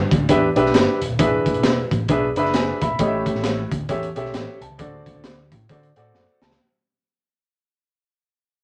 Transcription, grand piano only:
0, 0, Header, 1, 2, 480
1, 0, Start_track
1, 0, Tempo, 450789
1, 1266, Time_signature, 4, 2, 24, 8
1, 9193, End_track
2, 0, Start_track
2, 0, Title_t, "Grand piano"
2, 0, Program_c, 0, 0
2, 308, Note_on_c, 0, 62, 93
2, 316, Note_on_c, 0, 67, 81
2, 321, Note_on_c, 0, 71, 79
2, 325, Note_on_c, 0, 76, 94
2, 485, Note_off_c, 0, 62, 0
2, 489, Note_off_c, 0, 67, 0
2, 492, Note_off_c, 0, 71, 0
2, 494, Note_off_c, 0, 76, 0
2, 596, Note_on_c, 0, 62, 86
2, 601, Note_on_c, 0, 67, 78
2, 606, Note_on_c, 0, 71, 80
2, 609, Note_on_c, 0, 76, 95
2, 1031, Note_off_c, 0, 62, 0
2, 1034, Note_off_c, 0, 67, 0
2, 1036, Note_off_c, 0, 71, 0
2, 1038, Note_off_c, 0, 76, 0
2, 1266, Note_on_c, 0, 62, 83
2, 1271, Note_on_c, 0, 52, 77
2, 1273, Note_on_c, 0, 68, 72
2, 1278, Note_on_c, 0, 71, 80
2, 1280, Note_on_c, 0, 76, 100
2, 1879, Note_off_c, 0, 62, 0
2, 1883, Note_off_c, 0, 68, 0
2, 1885, Note_off_c, 0, 71, 0
2, 1886, Note_off_c, 0, 76, 0
2, 1995, Note_off_c, 0, 52, 0
2, 2226, Note_on_c, 0, 62, 92
2, 2232, Note_on_c, 0, 68, 84
2, 2235, Note_on_c, 0, 71, 76
2, 2242, Note_on_c, 0, 76, 98
2, 2404, Note_off_c, 0, 62, 0
2, 2407, Note_off_c, 0, 68, 0
2, 2409, Note_off_c, 0, 71, 0
2, 2412, Note_off_c, 0, 76, 0
2, 2521, Note_on_c, 0, 62, 85
2, 2523, Note_on_c, 0, 68, 75
2, 2525, Note_on_c, 0, 83, 80
2, 2532, Note_on_c, 0, 71, 80
2, 2540, Note_on_c, 0, 76, 104
2, 2697, Note_off_c, 0, 83, 0
2, 2713, Note_on_c, 0, 80, 76
2, 2954, Note_off_c, 0, 62, 0
2, 2954, Note_off_c, 0, 68, 0
2, 2959, Note_off_c, 0, 71, 0
2, 2963, Note_off_c, 0, 76, 0
2, 2985, Note_off_c, 0, 80, 0
2, 3006, Note_on_c, 0, 83, 69
2, 3009, Note_on_c, 0, 76, 81
2, 3179, Note_off_c, 0, 76, 0
2, 3183, Note_on_c, 0, 61, 79
2, 3188, Note_on_c, 0, 67, 76
2, 3190, Note_on_c, 0, 45, 80
2, 3192, Note_on_c, 0, 69, 75
2, 3199, Note_on_c, 0, 75, 72
2, 3257, Note_on_c, 0, 76, 98
2, 3262, Note_off_c, 0, 75, 0
2, 3457, Note_off_c, 0, 83, 0
2, 3798, Note_off_c, 0, 61, 0
2, 3800, Note_off_c, 0, 67, 0
2, 3803, Note_off_c, 0, 69, 0
2, 3835, Note_off_c, 0, 76, 0
2, 3915, Note_off_c, 0, 45, 0
2, 4140, Note_on_c, 0, 61, 93
2, 4145, Note_on_c, 0, 67, 83
2, 4147, Note_on_c, 0, 69, 78
2, 4155, Note_on_c, 0, 76, 98
2, 4321, Note_off_c, 0, 61, 0
2, 4324, Note_off_c, 0, 67, 0
2, 4325, Note_off_c, 0, 69, 0
2, 4329, Note_off_c, 0, 76, 0
2, 4423, Note_on_c, 0, 61, 78
2, 4431, Note_on_c, 0, 67, 83
2, 4437, Note_on_c, 0, 69, 80
2, 4444, Note_on_c, 0, 76, 96
2, 4625, Note_on_c, 0, 79, 69
2, 4865, Note_off_c, 0, 61, 0
2, 4869, Note_off_c, 0, 67, 0
2, 4872, Note_off_c, 0, 69, 0
2, 4875, Note_off_c, 0, 76, 0
2, 4901, Note_off_c, 0, 79, 0
2, 4916, Note_on_c, 0, 81, 63
2, 5091, Note_on_c, 0, 60, 86
2, 5097, Note_on_c, 0, 66, 75
2, 5103, Note_on_c, 0, 50, 67
2, 5103, Note_on_c, 0, 69, 73
2, 5108, Note_on_c, 0, 74, 97
2, 5372, Note_off_c, 0, 81, 0
2, 5712, Note_off_c, 0, 60, 0
2, 5715, Note_off_c, 0, 66, 0
2, 5719, Note_off_c, 0, 69, 0
2, 5721, Note_off_c, 0, 74, 0
2, 5832, Note_off_c, 0, 50, 0
2, 6059, Note_on_c, 0, 60, 90
2, 6068, Note_on_c, 0, 66, 84
2, 6073, Note_on_c, 0, 69, 73
2, 6079, Note_on_c, 0, 74, 86
2, 6241, Note_off_c, 0, 60, 0
2, 6246, Note_off_c, 0, 66, 0
2, 6248, Note_off_c, 0, 69, 0
2, 6251, Note_off_c, 0, 74, 0
2, 6345, Note_on_c, 0, 60, 83
2, 6352, Note_on_c, 0, 66, 75
2, 6352, Note_on_c, 0, 78, 74
2, 6355, Note_on_c, 0, 69, 79
2, 6364, Note_on_c, 0, 74, 89
2, 6528, Note_off_c, 0, 78, 0
2, 6544, Note_on_c, 0, 78, 73
2, 6786, Note_off_c, 0, 60, 0
2, 6790, Note_off_c, 0, 66, 0
2, 6791, Note_off_c, 0, 69, 0
2, 6796, Note_off_c, 0, 74, 0
2, 6815, Note_off_c, 0, 78, 0
2, 6836, Note_on_c, 0, 81, 75
2, 7014, Note_off_c, 0, 81, 0
2, 9193, End_track
0, 0, End_of_file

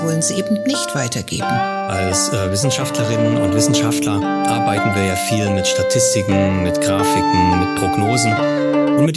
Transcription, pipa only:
0, 0, Header, 1, 2, 480
1, 0, Start_track
1, 0, Tempo, 700117
1, 25, Time_signature, 2, 2, 24, 8
1, 3384, Tempo, 692042
1, 6249, End_track
2, 0, Start_track
2, 0, Title_t, "Pipa"
2, 0, Program_c, 0, 105
2, 0, Note_on_c, 0, 62, 53
2, 474, Note_off_c, 0, 62, 0
2, 505, Note_on_c, 0, 65, 59
2, 725, Note_off_c, 0, 65, 0
2, 975, Note_on_c, 0, 65, 82
2, 1112, Note_off_c, 0, 65, 0
2, 1112, Note_on_c, 0, 67, 82
2, 1427, Note_off_c, 0, 67, 0
2, 1451, Note_on_c, 0, 62, 74
2, 1787, Note_off_c, 0, 62, 0
2, 1810, Note_on_c, 0, 60, 54
2, 1924, Note_off_c, 0, 60, 0
2, 1930, Note_on_c, 0, 62, 53
2, 1980, Note_off_c, 0, 62, 0
2, 1988, Note_on_c, 0, 62, 40
2, 2030, Note_off_c, 0, 62, 0
2, 2039, Note_on_c, 0, 62, 45
2, 2077, Note_off_c, 0, 62, 0
2, 2085, Note_on_c, 0, 62, 34
2, 2133, Note_off_c, 0, 62, 0
2, 2141, Note_on_c, 0, 62, 40
2, 2178, Note_off_c, 0, 62, 0
2, 2187, Note_on_c, 0, 62, 35
2, 2221, Note_off_c, 0, 62, 0
2, 2229, Note_on_c, 0, 62, 39
2, 2276, Note_off_c, 0, 62, 0
2, 2284, Note_on_c, 0, 62, 33
2, 2328, Note_off_c, 0, 62, 0
2, 2337, Note_on_c, 0, 62, 34
2, 2381, Note_off_c, 0, 62, 0
2, 2389, Note_on_c, 0, 62, 32
2, 2442, Note_off_c, 0, 62, 0
2, 2451, Note_on_c, 0, 62, 42
2, 2499, Note_off_c, 0, 62, 0
2, 2511, Note_on_c, 0, 62, 39
2, 2553, Note_off_c, 0, 62, 0
2, 2561, Note_on_c, 0, 62, 42
2, 2606, Note_off_c, 0, 62, 0
2, 2908, Note_on_c, 0, 67, 64
2, 3241, Note_off_c, 0, 67, 0
2, 3270, Note_on_c, 0, 65, 64
2, 3720, Note_off_c, 0, 65, 0
2, 3751, Note_on_c, 0, 60, 62
2, 4318, Note_off_c, 0, 60, 0
2, 4340, Note_on_c, 0, 60, 79
2, 4479, Note_off_c, 0, 60, 0
2, 4479, Note_on_c, 0, 62, 79
2, 4790, Note_off_c, 0, 62, 0
2, 4809, Note_on_c, 0, 69, 86
2, 5147, Note_off_c, 0, 69, 0
2, 5177, Note_on_c, 0, 67, 80
2, 5701, Note_off_c, 0, 67, 0
2, 5726, Note_on_c, 0, 65, 55
2, 5775, Note_off_c, 0, 65, 0
2, 5778, Note_on_c, 0, 62, 72
2, 6003, Note_off_c, 0, 62, 0
2, 6018, Note_on_c, 0, 62, 66
2, 6105, Note_off_c, 0, 62, 0
2, 6113, Note_on_c, 0, 62, 67
2, 6249, Note_off_c, 0, 62, 0
2, 6249, End_track
0, 0, End_of_file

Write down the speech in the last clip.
wollen Sie eben nicht weitergeben? Als äh, Wissenschaftlerinnen und Wissenschaftler arbeiten wir ja viel mit Statistiken, mit Grafiken, mit Prognosen. Und mit